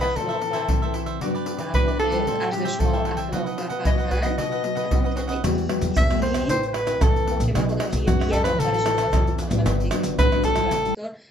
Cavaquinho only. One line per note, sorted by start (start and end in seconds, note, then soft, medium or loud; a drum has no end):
0.00 0.14 B4 soft
0.00 0.14 D#5 medium
0.00 0.13 F#5 medium
0.15 0.27 E4 soft
0.15 0.28 A4 soft
0.15 0.28 C5 soft
0.15 0.27 E5 soft
0.29 0.40 A4 soft
0.29 0.40 C5 medium
0.29 0.40 E5 medium
0.41 muted cavaquinho stroke soft
0.53 0.80 A4 soft
0.53 0.80 C5 medium
0.53 0.79 E5 medium
0.82 0.93 A4 medium
0.82 0.94 C5 medium
0.82 0.94 E5 medium
0.94 1.07 E4 soft
0.94 1.07 A4 soft
0.94 1.06 C5 soft
0.94 1.05 E5 soft
1.06 1.20 A4 soft
1.06 1.20 C5 medium
1.06 1.19 E5 medium
1.21 1.33 F#4 soft
1.21 1.34 G4 soft
1.21 1.34 B4 soft
1.21 1.33 D5 medium
1.35 1.59 G4 soft
1.35 1.58 B4 medium
1.35 1.57 D5 medium
1.58 1.73 G4 soft
1.58 1.72 B4 medium
1.58 1.72 D5 medium
1.74 1.86 F#4 soft
1.74 1.87 G4 soft
1.74 1.87 B4 soft
1.74 1.87 D5 soft
1.88 2.12 G4 soft
1.88 2.11 B4 soft
1.88 2.10 D5 medium
2.11 2.26 G4 medium
2.11 2.25 B4 medium
2.11 2.25 D5 medium
2.27 2.39 A4 soft
2.27 2.39 C5 soft
2.27 2.40 E5 medium
2.27 2.39 G5 soft
2.40 2.51 C5 soft
2.40 2.52 E5 medium
2.40 2.52 G5 medium
2.52 muted cavaquinho stroke soft
2.64 2.92 C5 soft
2.64 2.91 E5 soft
2.64 2.91 G5 medium
2.93 3.04 C5 soft
2.93 3.05 E5 medium
2.93 3.05 G5 medium
3.05 3.18 A4 soft
3.05 3.17 C5 soft
3.05 3.17 E5 soft
3.05 3.15 G5 medium
3.17 3.31 C5 soft
3.17 3.31 E5 medium
3.17 3.30 G5 medium
3.32 3.44 F#4 soft
3.32 3.45 B4 soft
3.32 3.45 D#5 soft
3.32 3.45 F#5 medium
3.46 3.70 B4 soft
3.46 3.69 D#5 medium
3.46 3.68 F#5 medium
3.69 3.84 B4 soft
3.69 3.84 D#5 medium
3.69 3.83 F#5 medium
3.84 3.97 F#4 soft
3.84 3.98 B4 soft
3.84 3.98 D#5 soft
3.84 3.97 F#5 soft
3.98 4.23 B4 soft
3.98 4.22 D#5 soft
3.98 4.21 F#5 medium
4.22 4.37 B4 medium
4.22 4.36 D#5 medium
4.22 4.36 F#5 medium
4.38 4.50 F#4 soft
4.38 4.50 B4 soft
4.38 4.51 D#5 soft
4.38 4.50 F#5 medium
4.52 4.63 B4 soft
4.52 4.63 D#5 medium
4.52 4.63 F#5 medium
4.63 muted cavaquinho stroke soft
4.75 5.03 B4 medium
4.75 5.03 D#5 medium
4.75 5.02 F#5 medium
5.04 5.15 B4 soft
5.04 5.16 D#5 medium
5.04 5.16 F#5 medium
5.16 5.29 F#4 soft
5.16 5.28 B4 soft
5.16 5.28 D#5 soft
5.16 5.26 F#5 soft
5.28 5.42 B4 soft
5.28 5.42 D#5 medium
5.28 5.41 F#5 medium